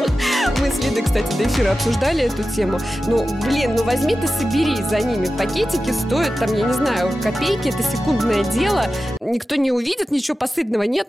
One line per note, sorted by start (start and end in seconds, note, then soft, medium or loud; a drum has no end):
0.00 2.01 C#5 medium
0.00 2.01 F5 medium
0.07 0.17 G#1 medium
0.07 0.21 F3 medium
0.07 1.52 B3 medium
0.07 1.53 D4 medium
0.07 1.53 F4 medium
0.07 1.53 G#4 loud
0.07 2.03 C#6 medium
0.07 kick loud
0.07 closed hi-hat medium
0.22 0.32 B3 medium
0.33 0.38 D4 loud
0.33 open hi-hat loud
0.46 0.76 D1 medium
0.46 0.56 C#4 loud
0.46 closed hi-hat medium
0.57 0.62 F3 medium
0.57 kick loud
0.57 clap loud
0.57 closed hi-hat medium
0.71 0.75 B3 loud
0.71 cross-stick medium
0.81 0.91 G#1 medium
0.81 0.90 F3 medium
0.81 open hi-hat medium
0.95 1.02 F3 medium
0.95 closed hi-hat medium
1.06 1.15 F3 loud
1.06 kick loud
1.06 closed hi-hat medium
1.20 1.27 G#1 medium
1.20 1.27 B3 loud
1.20 clap soft
1.31 1.36 C#4 medium
1.31 open hi-hat loud
1.31 high tom medium
1.44 1.75 G#1 loud
1.44 1.51 C#4 medium
1.44 cross-stick medium
1.44 closed hi-hat medium
1.55 1.61 G#4 medium
1.55 kick loud
1.55 clap loud
1.55 closed hi-hat medium
1.55 mid tom medium
1.69 1.79 C#4 loud
1.69 mid tom medium
1.80 1.98 G#1 medium
1.80 1.89 C#4 loud
1.80 open hi-hat medium
1.94 2.01 C#4 loud
1.94 closed hi-hat medium
1.94 mid tom medium
2.04 5.96 F#1 medium
2.04 2.18 E3 medium
2.04 5.95 A3 medium
2.04 9.17 A3 medium
2.04 5.95 C#4 medium
2.04 5.96 E4 medium
2.04 5.94 F#5 medium
2.04 5.94 G#5 medium
2.04 5.96 G#5 medium
2.04 5.94 E6 medium
2.04 closed hi-hat soft
2.04 crash medium
2.04 shaker soft
2.18 2.29 G#3 medium
2.28 2.48 A3 loud
2.28 2.34 C#4 medium
2.28 2.48 E4 medium
2.28 2.49 G#4 loud
2.28 shaker medium
2.43 2.53 A3 medium
2.43 closed hi-hat medium
2.43 shaker soft
2.54 2.59 E3 medium
2.54 closed hi-hat soft
2.54 shaker soft
2.67 2.72 G#3 medium
2.67 3.03 A3 medium
2.67 3.03 E4 medium
2.67 3.03 G#4 medium
2.78 2.87 E3 medium
2.78 shaker medium
2.92 2.99 E3 medium
2.92 closed hi-hat medium
2.92 shaker soft
3.03 3.12 E3 medium
3.03 closed hi-hat soft
3.03 shaker soft
3.16 3.23 G#3 medium
3.16 shaker soft
3.27 3.41 E3 medium
3.27 shaker medium
3.41 3.52 A3 loud
3.41 3.52 E4 medium
3.41 3.53 F#4 loud
3.41 closed hi-hat medium
3.41 shaker soft
3.52 3.65 E3 medium
3.52 closed hi-hat soft
3.52 shaker soft
3.65 3.70 G#3 medium
3.65 muted clean electric guitar stroke medium
3.76 3.85 E3 medium
3.76 muted clean electric guitar stroke soft
3.76 shaker medium
3.90 3.97 A3 medium
3.90 closed hi-hat medium
3.90 shaker soft
4.01 4.14 E3 medium
4.01 closed hi-hat soft
4.01 shaker soft
4.15 4.25 G#3 medium
4.25 4.45 A3 medium
4.25 4.31 C#4 medium
4.25 4.45 E4 medium
4.25 4.45 G#4 loud
4.25 shaker medium
4.39 4.50 A3 medium
4.39 closed hi-hat medium
4.39 shaker soft
4.50 4.56 E3 medium
4.50 closed hi-hat soft
4.50 shaker soft
4.63 4.68 G#3 medium
4.63 4.99 A3 medium
4.63 5.00 E4 medium
4.63 5.00 G#4 medium
4.75 4.84 E3 medium
4.75 shaker medium
4.89 4.96 E3 medium
4.89 closed hi-hat medium
4.89 shaker soft
4.99 5.08 E3 loud
4.99 closed hi-hat soft
4.99 shaker soft
5.13 5.20 G#3 medium
5.13 shaker soft
5.24 5.37 E3 medium
5.24 shaker medium
5.37 5.49 A3 loud
5.37 5.48 A3 loud
5.37 5.49 E4 medium
5.37 5.49 G#4 loud
5.37 closed hi-hat medium
5.37 shaker soft
5.49 5.62 E3 medium
5.49 closed hi-hat soft
5.49 shaker soft
5.62 5.67 G#3 medium
5.62 muted clean electric guitar stroke medium
5.73 5.82 E3 medium
5.73 muted clean electric guitar stroke soft
5.73 shaker medium
5.87 5.94 A3 loud
5.87 closed hi-hat medium
5.87 shaker soft
5.97 9.17 B1 medium
5.97 9.17 D3 medium
5.97 6.11 F#3 medium
5.97 9.17 A3 medium
5.97 9.17 F#4 medium
5.97 9.17 C#5 medium
5.97 9.17 A5 medium
5.97 9.17 B5 medium
5.97 9.17 C#6 medium
5.97 closed hi-hat soft
5.97 shaker soft
6.12 6.22 B3 medium
6.22 6.42 C#4 loud
6.22 6.28 D4 medium
6.22 6.42 D4 medium
6.22 6.42 A4 loud
6.22 shaker medium
6.36 6.47 C#4 loud
6.36 closed hi-hat medium
6.36 shaker soft
6.47 6.53 F#3 medium
6.47 closed hi-hat soft
6.47 shaker soft
6.61 6.65 B3 medium
6.61 6.96 C#4 medium
6.61 6.97 D4 medium
6.61 6.97 A4 medium
6.72 6.81 F#3 medium
6.72 shaker medium
6.85 6.92 F#3 medium
6.85 closed hi-hat medium
6.85 shaker soft
6.96 7.05 F#3 medium
6.96 closed hi-hat soft
6.96 shaker soft
7.10 7.17 B3 medium
7.10 shaker soft
7.21 7.34 F#3 medium
7.21 shaker medium
7.34 7.45 C#4 loud
7.34 7.46 D4 medium
7.34 7.46 A4 loud
7.34 closed hi-hat medium
7.34 shaker soft
7.46 7.59 F#3 medium
7.46 closed hi-hat soft
7.46 shaker soft
7.59 7.64 B3 medium
7.59 muted clean electric guitar stroke medium
7.70 7.79 F#3 medium
7.70 muted clean electric guitar stroke soft
7.70 shaker medium
7.84 7.91 C#4 loud
7.84 closed hi-hat medium
7.84 shaker soft
7.95 8.08 F#3 medium
7.95 closed hi-hat soft
7.95 shaker soft
8.08 8.19 B3 medium
8.19 8.38 C#4 loud
8.19 8.25 D4 medium
8.19 8.39 D4 medium
8.19 8.39 A4 loud
8.19 shaker medium
8.33 8.43 C#4 loud
8.33 closed hi-hat medium
8.33 shaker soft
8.44 8.49 F#3 medium
8.44 closed hi-hat soft
8.44 shaker soft
8.57 8.62 B3 medium
8.57 8.93 C#4 medium
8.57 8.93 D4 medium
8.57 8.94 B4 medium
8.69 8.77 F#3 medium
8.69 shaker medium
8.82 8.89 F#3 medium
8.82 closed hi-hat medium
8.82 shaker soft
8.93 9.02 F#3 loud
8.93 closed hi-hat soft
8.93 shaker soft
9.07 9.14 B3 medium
9.07 shaker soft